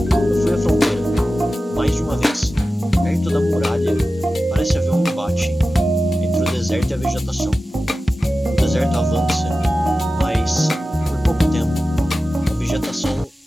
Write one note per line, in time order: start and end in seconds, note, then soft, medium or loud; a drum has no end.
0.00 0.11 F#1 medium
0.00 0.11 F#3 medium
0.00 0.12 A#3 medium
0.00 0.12 C#4 medium
0.00 0.13 D#4 medium
0.00 0.11 F#4 loud
0.07 0.12 G4 medium
0.11 1.18 G#1 medium
0.11 2.90 F#3 medium
0.11 2.54 A#3 medium
0.11 2.90 A#3 medium
0.11 2.54 B3 medium
0.11 2.91 B3 medium
0.11 2.54 D#4 medium
0.11 0.26 F4 medium
0.11 2.20 G#4 medium
0.11 kick loud
0.11 closed hi-hat medium
0.11 shaker medium
0.15 2.92 D#4 medium
0.33 shaker soft
0.47 muted hollow-body jazz guitar stroke soft
0.47 closed hi-hat medium
0.68 0.78 D#4 medium
0.68 kick medium
0.68 shaker soft
0.81 finger snap medium
0.81 snare loud
0.81 clap medium
0.81 closed hi-hat medium
0.81 shaker medium
1.05 1.13 D#4 medium
1.05 shaker soft
1.17 1.49 A#1 medium
1.17 muted hollow-body jazz guitar stroke soft
1.17 kick medium
1.17 closed hi-hat medium
1.17 shaker soft
1.39 1.49 F4 medium
1.39 shaker soft
1.53 closed hi-hat medium
1.53 shaker medium
1.74 1.87 F#1 medium
1.74 1.85 D#4 medium
1.74 shaker soft
1.87 2.07 A#1 medium
1.87 muted hollow-body jazz guitar stroke soft
1.87 kick medium
1.87 closed hi-hat medium
1.87 shaker soft
2.10 2.22 B1 medium
2.10 2.20 B3 medium
2.10 shaker soft
2.23 2.39 B3 medium
2.23 finger snap medium
2.23 snare loud
2.23 clap medium
2.23 closed hi-hat medium
2.23 shaker medium
2.43 2.56 G#1 medium
2.43 kick medium
2.43 shaker soft
2.57 2.90 G#2 medium
2.57 muted hollow-body jazz guitar stroke soft
2.57 kick medium
2.57 closed hi-hat medium
2.79 2.91 A#3 medium
2.79 shaker soft
2.93 4.52 F2 medium
2.93 5.71 F3 medium
2.93 5.72 G#3 medium
2.93 5.73 C4 medium
2.93 3.03 C#4 medium
2.93 kick loud
2.93 closed hi-hat medium
2.93 shaker medium
2.97 3.10 F4 medium
3.03 5.76 D#4 medium
3.15 shaker soft
3.29 3.88 G#4 medium
3.29 muted hollow-body jazz guitar stroke soft
3.29 closed hi-hat medium
3.51 3.61 D#4 medium
3.51 shaker soft
3.64 finger snap medium
3.64 cross-stick loud
3.64 closed hi-hat medium
3.64 shaker medium
3.86 3.96 D#4 medium
3.86 3.99 G4 medium
3.86 shaker soft
3.99 4.36 A#4 medium
3.99 muted hollow-body jazz guitar stroke soft
3.99 kick medium
3.99 closed hi-hat medium
3.99 shaker soft
4.21 4.32 F4 medium
4.21 shaker soft
4.35 5.72 C5 medium
4.35 closed hi-hat medium
4.35 shaker medium
4.56 4.66 D#4 medium
4.56 kick medium
4.56 shaker soft
4.70 4.90 F2 medium
4.70 muted hollow-body jazz guitar stroke soft
4.70 kick medium
4.70 closed hi-hat medium
4.92 5.04 F3 medium
4.92 5.01 C4 medium
4.92 shaker soft
5.06 5.21 C4 medium
5.06 finger snap medium
5.06 cross-stick loud
5.06 closed hi-hat medium
5.06 shaker medium
5.28 5.40 F2 medium
5.28 shaker soft
5.41 5.72 D#2 medium
5.41 muted hollow-body jazz guitar stroke soft
5.41 closed hi-hat medium
5.41 shaker medium
5.61 5.72 A#3 medium
5.61 kick medium
5.61 shaker soft
5.76 6.78 F2 medium
5.76 8.54 G3 medium
5.76 8.55 G#3 medium
5.76 8.55 C4 medium
5.76 5.90 F4 medium
5.76 8.56 F4 medium
5.76 6.43 D#5 medium
5.76 kick loud
5.76 closed hi-hat medium
5.76 shaker medium
5.97 shaker soft
6.12 muted hollow-body jazz guitar stroke soft
6.12 closed hi-hat medium
6.33 6.42 D#4 medium
6.33 shaker soft
6.46 finger snap medium
6.46 cross-stick loud
6.46 closed hi-hat medium
6.46 shaker medium
6.68 6.78 D#4 medium
6.68 shaker soft
6.82 7.46 C2 medium
6.82 muted hollow-body jazz guitar stroke soft
6.82 kick medium
6.82 closed hi-hat medium
6.82 shaker soft
7.03 7.13 F4 medium
7.03 shaker soft
7.17 closed hi-hat medium
7.17 shaker medium
7.38 7.48 D#4 medium
7.38 shaker soft
7.53 muted hollow-body jazz guitar stroke soft
7.53 muted fingered electric bass stroke soft
7.53 kick medium
7.53 closed hi-hat medium
7.74 7.87 G#1 medium
7.74 7.83 C4 medium
7.74 shaker soft
7.88 8.02 C4 medium
7.88 finger snap medium
7.88 cross-stick loud
7.88 closed hi-hat medium
7.88 shaker medium
8.08 kick medium
8.08 shaker soft
8.23 8.55 C#2 medium
8.23 8.44 C#5 medium
8.23 muted hollow-body jazz guitar stroke soft
8.23 kick medium
8.23 closed hi-hat medium
8.23 shaker medium
8.44 8.54 A#3 medium
8.44 8.59 C5 medium
8.44 shaker soft
8.58 10.17 D#2 loud
8.58 13.24 A#2 medium
8.58 13.24 F#3 medium
8.58 11.37 F#3 medium
8.58 11.37 A#3 medium
8.58 11.38 C#4 medium
8.58 13.24 D#4 medium
8.58 8.73 D#4 medium
8.58 8.80 C#5 medium
8.58 kick loud
8.58 closed hi-hat medium
8.58 shaker medium
8.62 8.68 E4 medium
8.68 11.42 F3 medium
8.80 8.94 F5 medium
8.80 shaker soft
8.94 9.16 D#5 medium
8.94 muted hollow-body jazz guitar stroke soft
8.94 closed hi-hat medium
9.15 9.24 C#4 medium
9.15 9.51 F#5 medium
9.15 shaker soft
9.29 finger snap medium
9.29 cross-stick loud
9.29 closed hi-hat medium
9.29 shaker medium
9.51 9.59 C#4 medium
9.51 9.65 F5 medium
9.51 shaker soft
9.63 9.87 G#5 loud
9.63 muted hollow-body jazz guitar stroke soft
9.63 kick medium
9.63 closed hi-hat medium
9.63 shaker soft
9.86 9.95 D#4 medium
9.86 10.00 F#5 loud
9.86 shaker soft
10.00 10.10 A#5 loud
10.00 closed hi-hat medium
10.00 shaker medium
10.21 10.30 C#4 medium
10.21 11.94 F#5 medium
10.21 kick medium
10.21 shaker soft
10.35 10.54 D#2 medium
10.35 muted hollow-body jazz guitar stroke soft
10.35 kick medium
10.35 closed hi-hat medium
10.56 10.69 D#3 medium
10.56 10.65 C4 medium
10.56 shaker soft
10.70 10.84 C4 medium
10.70 finger snap medium
10.70 cross-stick loud
10.70 closed hi-hat medium
10.70 shaker medium
10.93 11.05 D#2 medium
10.93 shaker soft
11.06 11.37 C#2 loud
11.06 muted hollow-body jazz guitar stroke soft
11.06 closed hi-hat medium
11.06 shaker medium
11.25 11.36 A#3 medium
11.25 kick loud
11.25 shaker soft
11.40 12.43 D#2 loud
11.40 13.24 F#3 medium
11.40 13.24 A#3 medium
11.40 13.24 C#4 medium
11.40 11.55 D#4 medium
11.40 13.24 D#4 medium
11.40 kick loud
11.40 closed hi-hat medium
11.40 shaker medium
11.61 shaker soft
11.76 muted hollow-body jazz guitar stroke soft
11.76 closed hi-hat medium
11.76 shaker soft
11.97 12.07 C#4 medium
11.97 kick medium
11.97 shaker soft
12.11 finger snap medium
12.11 cross-stick loud
12.11 closed hi-hat medium
12.11 shaker medium
12.33 12.43 C#4 medium
12.33 shaker soft
12.46 12.79 A#1 medium
12.46 muted hollow-body jazz guitar stroke soft
12.46 kick medium
12.46 closed hi-hat medium
12.46 shaker soft
12.67 12.78 D#4 medium
12.67 shaker soft
12.82 snare medium
12.82 shaker medium
13.03 13.16 F#1 medium
13.03 13.13 C#4 medium
13.03 snare soft
13.03 shaker soft
13.17 13.24 A#1 medium
13.17 muted hollow-body jazz guitar stroke soft